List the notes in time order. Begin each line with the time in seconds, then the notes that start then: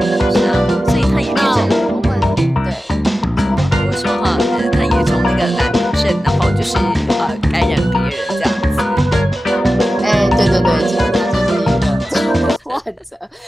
Already playing: G3 B3 F4 C#5
0.01 F3, open hi-hat, muted conga
0.20 D4 F4 B4, muted clean electric guitar stroke, kick, closed hi-hat
0.35 G3 B3 F4 A#4, muted slap bass stroke, snare, closed hi-hat, muted conga, high conga
0.53 B1 D4 B4 D5, closed hi-hat
0.68 F3 A#4, muted clean electric guitar stroke, closed hi-hat, muted conga, high conga
0.88 B1 G3 B3 F4 A#4, snare, closed hi-hat, low conga
1.02 C2 G3 A#3 D4 E4 G4, kick, closed hi-hat, muted conga
1.22 snare
1.36 G3 D4 E4 A#4, closed hi-hat, muted conga, high conga
1.55 G2 C5, muted clean electric guitar stroke, snare, closed hi-hat
1.70 G3 D4 E4 A#4, snare, closed hi-hat
1.89 A#3 G4, high conga
2.04 G2 A#3 D4 E4, muted clean electric guitar stroke, kick, closed hi-hat, muted conga, low conga
2.22 G3 D4 E4 A#4, kick, closed hi-hat
2.37 C3 E3, muted clean electric guitar stroke, closed hi-hat, low conga
2.56 C2 G3 D4 E4 A#4, muted clean electric guitar stroke
2.71 open hi-hat, muted conga
2.90 D2 G3, muted clean electric guitar stroke, closed hi-hat
3.05 G3, snare, closed hi-hat, muted conga, high conga
3.23 A#1, muted clean electric guitar stroke, kick
3.37 C2 G3 D4 E4 A#4, muted clean electric guitar stroke, closed hi-hat, muted conga, high conga
3.57 F#1 C4, snare, closed hi-hat, low conga
3.71 G1 G3 B3 D4 F4 A#4, kick, closed hi-hat, muted conga
3.91 B4, snare
4.05 G3 B3 D4 F4 A#4 B4 D5, muted clean electric guitar stroke, closed hi-hat, high conga
4.25 D2 B3 G4, snare, closed hi-hat
4.38 G3 B3 F4 A#4, snare, closed hi-hat, muted conga
4.58 A#3 C#5, closed hi-hat, high conga
4.72 D2, muted clean electric guitar stroke, kick, closed hi-hat, muted conga, low conga
4.91 G3 B3 F4 A#4 B4, kick, closed hi-hat
5.07 B1 D4 F4 A#4 D5, kick, closed hi-hat, muted conga, low conga
5.25 G3 B3 D4 F4 A#4 B4 C#5 D5
5.41 F3 A#3 B3 F4, open hi-hat, muted conga
5.59 D4 F4 B4, muted clean electric guitar stroke, kick, closed hi-hat
5.74 G3 B3 F4 A#4, muted slap bass stroke, snare, closed hi-hat, muted conga, high conga
5.93 D2 D4 B4 D5, closed hi-hat
6.08 F3, muted clean electric guitar stroke, closed hi-hat, muted conga, high conga
6.26 F#1 G3 B3 F4 A#4, snare, closed hi-hat, low conga
6.42 G1 G3 A#3 B3 F4, kick, closed hi-hat
6.61 snare
6.75 G3 B3 F4 A#4, kick, closed hi-hat, high conga
6.95 D2, muted clean electric guitar stroke, snare, closed hi-hat
7.08 G3 B3 F4 A#4, snare, closed hi-hat, muted conga
7.28 A#3, closed hi-hat, high conga
7.43 D2, muted clean electric guitar stroke, kick, closed hi-hat, muted conga, low conga
7.62 G3 B3 F4 A#4, kick, closed hi-hat
7.77 B1 F3 B4, muted clean electric guitar stroke, kick, closed hi-hat, low conga
7.95 G3 B3 F4 A#4, muted clean electric guitar stroke
8.11 C#5, muted clean electric guitar stroke, open hi-hat
8.29 G3, muted clean electric guitar stroke, closed hi-hat
8.44 G3, muted slap bass stroke, snare, closed hi-hat, high conga
8.63 D2, muted clean electric guitar stroke, kick, closed hi-hat
8.78 G3 B3 F4 A#4 B4, muted clean electric guitar stroke, closed hi-hat, high conga
8.97 F#1 B3, snare, closed hi-hat, low conga
9.11 G1 G3 D4 F4 A#4 C#5, kick, closed hi-hat, muted conga
9.32 B4, snare
9.45 G3 B3 D4 F4 A#4 B4 D5, muted clean electric guitar stroke, closed hi-hat, high conga
9.58 D5
9.64 B1 B3, snare, closed hi-hat
9.79 G3 B3 F4 A#4 C#5, snare, closed hi-hat, muted conga
9.98 A#3, closed hi-hat, high conga
10.13 B1 D5, muted clean electric guitar stroke, kick, closed hi-hat, muted conga, low conga
10.31 G3 B3 F4 A#4, kick, closed hi-hat
10.46 A#1 D4 F4 A#4 C#5, kick, closed hi-hat, low conga
10.65 G3 B3 D4 F4 A#4 B4 D5
10.79 F3 A#3 B3 F4 C#5, muted clean electric guitar stroke, open hi-hat, muted conga
10.99 D4 F4 B4, muted clean electric guitar stroke, kick, closed hi-hat
11.13 G3 B3 F4 A#4 D5, muted slap bass stroke, snare, closed hi-hat, high conga
11.33 B1 D4 B4 D5, closed hi-hat
11.47 F3 A#4, muted clean electric guitar stroke, closed hi-hat, muted conga, high conga
11.66 B1 G3 B3 F4 A#4, snare, closed hi-hat, low conga
11.82 C2 G3 D5, kick, closed hi-hat
12.00 snare, closed hi-hat
12.05 E5
12.15 G3 A#3 D4 E4 A#4, closed hi-hat, muted conga, high conga
12.27 C5
12.34 E2, muted clean electric guitar stroke, snare, closed hi-hat
12.48 G3 D4 E4 A#4, snare, closed hi-hat